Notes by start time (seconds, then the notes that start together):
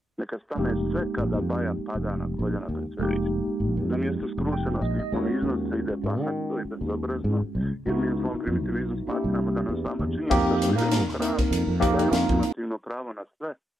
0.55 F1 G#3 A#3 D#4 G4
1.05 muted fretless electric bass stroke
1.18 A#1
1.34 F2
1.78 muted fretless electric bass stroke
1.95 F1
2.39 A#1
2.55 muted fretless electric bass stroke
2.69 D#2
2.99 F1 G#3 A#3 D#4 G4
3.47 muted fretless electric bass stroke
3.60 A#1
3.77 F2
4.21 muted fretless electric bass stroke
4.38 F1
4.53 G5
4.81 A#1 D#5
4.98 D#5, muted fretless electric bass stroke
5.12 D#2 G#3 C#4 F4 F#4 C#5
5.42 D#2
5.90 muted fretless electric bass stroke
6.04 G#2
6.21 D#3
6.65 muted fretless electric bass stroke
6.81 D#2
7.24 G#2
7.42 muted fretless electric bass stroke
7.55 C#2
7.86 C#2 B3 D#4 E4
7.90 F#4
8.33 muted fretless electric bass stroke
8.47 F#2
8.63 B1
9.08 A#3 D4 E4 G4, muted fretless electric bass stroke
9.24 C2
9.69 E2
9.85 muted fretless electric bass stroke
9.99 E2
10.30 F2 A#3 C4 D#4 G4, kick, crash
10.62 snare, hi-hat pedal, ride
10.76 A#2 A#3 C4 D#4 A#4, snare, ride
10.91 snare, hi-hat pedal, ride
11.06 D#2 F4, snare
11.19 A#3 C4 D#4 A#4, hi-hat pedal, ride
11.38 muted fretless electric bass stroke, kick, snare, ride
11.51 F2, hi-hat pedal, ride
11.67 F2
11.80 A#3 C4 D#4 G4, kick, hi-hat pedal, ride
11.99 ride
12.11 F2 A#3 C4 D#4 F4, snare, hi-hat pedal, ride
12.29 F2, kick
12.43 hi-hat pedal, ride